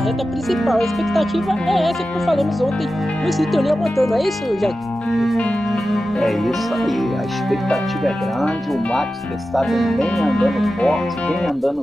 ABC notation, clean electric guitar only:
X:1
M:6/8
L:1/8
Q:3/8=52
K:Fm
V:1 name="Clean electric guitar"
F,, A, F F, C F | A,, C A A, E A | B,, B, F F, D F | C, C G G, =E G |
F,, A, F F, C F |]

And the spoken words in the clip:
reta principal. A expectativa é essa como falamos ontem no Sintonia Montano. É isso, Jadir? É isso aí, a expectativa é grande, o Max Verstappen vem andando forte, vem andando